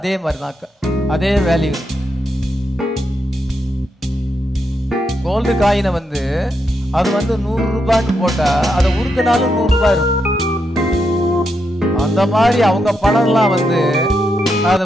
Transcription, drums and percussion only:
0.30 kick soft
0.30 open hi-hat soft
0.84 closed hi-hat soft
1.36 kick soft
1.36 open hi-hat soft
1.73 snare soft
1.89 closed hi-hat soft
2.26 open hi-hat soft
2.43 kick soft
2.43 open hi-hat soft
2.96 closed hi-hat soft
3.33 open hi-hat soft
3.49 kick soft
3.49 open hi-hat soft
4.02 closed hi-hat soft
4.55 kick soft
4.55 open hi-hat soft
5.09 closed hi-hat soft
5.45 open hi-hat soft
5.62 kick soft
5.62 open hi-hat soft
6.15 closed hi-hat soft
6.51 open hi-hat soft
6.68 kick soft
6.68 open hi-hat soft
7.04 snare soft
7.20 closed hi-hat soft
7.92 snare soft
8.09 high tom medium
8.27 snare medium
8.45 snare soft
8.62 snare medium
8.80 kick medium
8.80 crash medium
9.33 closed hi-hat soft
9.69 kick medium
9.69 open hi-hat soft
9.86 kick soft
9.86 open hi-hat soft
10.40 closed hi-hat medium
10.76 open hi-hat soft
10.92 kick soft
10.92 open hi-hat soft
11.46 closed hi-hat soft
11.98 kick soft
11.98 open hi-hat soft
12.52 closed hi-hat medium
12.87 open hi-hat soft
13.04 kick soft
13.04 open hi-hat soft
13.57 closed hi-hat soft
13.93 open hi-hat soft
14.10 kick soft
14.10 open hi-hat soft
14.46 snare medium
14.46 ride medium

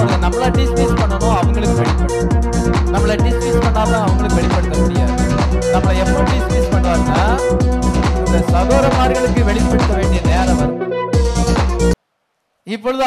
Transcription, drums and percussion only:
0.10 kick loud
0.10 clap loud
0.10 closed hi-hat medium
0.22 closed hi-hat medium
0.32 open hi-hat loud
0.44 closed hi-hat medium
0.54 kick loud
0.54 closed hi-hat medium
0.66 closed hi-hat medium
0.77 open hi-hat loud
0.88 closed hi-hat medium
0.98 kick loud
0.98 clap loud
0.98 closed hi-hat medium
1.10 closed hi-hat medium
1.21 open hi-hat loud
1.32 closed hi-hat medium
1.43 kick loud
1.43 closed hi-hat medium
1.54 closed hi-hat medium
1.65 open hi-hat loud
1.76 closed hi-hat medium
1.87 kick loud
1.87 clap loud
1.87 closed hi-hat medium
1.98 closed hi-hat medium
2.09 open hi-hat loud
2.20 closed hi-hat medium
2.31 kick loud
2.31 closed hi-hat medium
2.42 closed hi-hat medium
2.53 open hi-hat loud
2.64 closed hi-hat medium
2.75 kick loud
2.75 clap loud
2.75 closed hi-hat medium
2.87 closed hi-hat soft
2.97 kick medium
2.97 clap soft
2.97 open hi-hat loud
3.09 closed hi-hat medium
3.19 kick loud
3.19 closed hi-hat medium
3.31 closed hi-hat medium
3.41 open hi-hat loud
3.53 closed hi-hat medium
3.63 kick loud
3.63 clap loud
3.63 closed hi-hat medium
3.75 closed hi-hat medium
3.85 open hi-hat loud
3.97 closed hi-hat medium
4.07 kick loud
4.07 closed hi-hat medium
4.07 closed hi-hat loud
4.19 closed hi-hat soft
4.29 closed hi-hat medium
4.29 open hi-hat loud
4.41 snare medium
4.41 closed hi-hat soft
4.51 kick loud
4.51 snare loud
4.51 clap loud
4.51 closed hi-hat medium
4.63 closed hi-hat soft
4.73 closed hi-hat medium
4.73 open hi-hat loud
4.85 closed hi-hat soft
4.95 kick loud
4.95 closed hi-hat loud
4.95 closed hi-hat medium
5.07 snare soft
5.07 closed hi-hat soft
5.18 closed hi-hat medium
5.18 open hi-hat loud
5.29 snare soft
5.29 closed hi-hat medium
5.39 kick loud
5.39 snare loud
5.39 clap loud
5.39 closed hi-hat medium
5.51 closed hi-hat soft
5.62 closed hi-hat medium
5.62 open hi-hat loud
5.73 snare soft
5.73 closed hi-hat soft
5.84 kick loud
5.84 closed hi-hat medium
5.84 open hi-hat medium
5.95 snare soft
5.95 closed hi-hat medium
6.06 snare soft
6.06 closed hi-hat medium
6.06 open hi-hat loud
6.18 closed hi-hat medium
6.27 kick loud
6.27 snare loud
6.27 clap loud
6.27 closed hi-hat medium
6.40 closed hi-hat soft
6.50 kick medium
6.50 clap soft
6.50 closed hi-hat medium
6.50 open hi-hat loud
6.62 snare soft
6.62 closed hi-hat medium
6.72 kick loud
6.72 closed hi-hat medium
6.84 snare medium
6.84 closed hi-hat soft
6.94 closed hi-hat medium
6.94 open hi-hat loud
7.06 closed hi-hat soft
7.16 kick loud
7.16 snare loud
7.16 clap loud
7.16 closed hi-hat medium
7.28 closed hi-hat soft
7.38 closed hi-hat medium
7.38 open hi-hat medium
7.50 closed hi-hat medium
7.60 kick loud
7.60 closed hi-hat medium
7.72 closed hi-hat medium
7.82 closed hi-hat medium
7.82 open hi-hat loud
7.93 snare medium
7.93 closed hi-hat medium
8.04 kick loud
8.04 snare loud
8.04 clap loud
8.04 closed hi-hat medium
8.16 closed hi-hat medium
8.26 closed hi-hat medium
8.26 open hi-hat loud
8.38 closed hi-hat medium
8.48 kick loud
8.48 closed hi-hat medium
8.60 snare soft
8.60 closed hi-hat medium
8.71 closed hi-hat medium
8.71 open hi-hat loud
8.82 snare soft
8.82 closed hi-hat medium
8.92 kick loud
8.92 snare loud
8.92 clap loud
8.92 closed hi-hat medium
9.04 closed hi-hat soft
9.04 closed hi-hat medium
9.14 closed hi-hat medium
9.14 open hi-hat loud
9.26 snare soft
9.26 closed hi-hat medium
9.37 kick loud
9.37 closed hi-hat medium
9.37 open hi-hat medium
9.48 snare soft
9.48 open hi-hat medium
9.59 snare soft
9.59 closed hi-hat medium
9.59 open hi-hat loud
9.70 closed hi-hat medium
9.81 kick loud
9.81 snare loud
9.81 clap loud
9.81 closed hi-hat medium
9.92 closed hi-hat medium
10.03 kick medium
10.03 clap soft
10.03 closed hi-hat medium
10.03 open hi-hat loud
10.14 snare soft
10.14 closed hi-hat medium
10.25 kick loud
10.25 snare medium
10.25 closed hi-hat medium
10.31 snare loud
10.31 closed hi-hat medium
10.36 snare medium
10.36 closed hi-hat medium
10.42 snare medium
10.42 closed hi-hat medium
10.47 closed hi-hat medium
10.47 open hi-hat loud
10.59 closed hi-hat medium
11.13 kick loud
11.13 closed hi-hat medium
11.13 crash loud
11.13 tambourine medium
11.25 closed hi-hat medium
11.25 tambourine soft
11.35 closed hi-hat medium
11.35 open hi-hat loud
11.47 snare medium
11.47 closed hi-hat medium
11.47 tambourine medium
11.57 kick loud
11.57 snare loud
11.57 clap loud
11.57 closed hi-hat medium
11.69 closed hi-hat medium
11.69 tambourine soft
11.79 closed hi-hat medium
11.79 open hi-hat loud

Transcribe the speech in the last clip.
வந்து நம்மளை டிஸ்மிஸ் பண்ணணும் அவங்களுக்கு வெளிப்படுத்தணும். நம்மளை டிஸ்மிஸ் பண்ணாம அவங்களுக்கு வெளிப்படுத்த முடியாது. நம்மளை எப்போ டிஸ்மிஸ் பண்ணுவார்னா இந்த சகோதரமார்களுக்கு வெளிப்படுத்த வேண்டிய நேரம் வரும் பொழுது. இப்பொழுது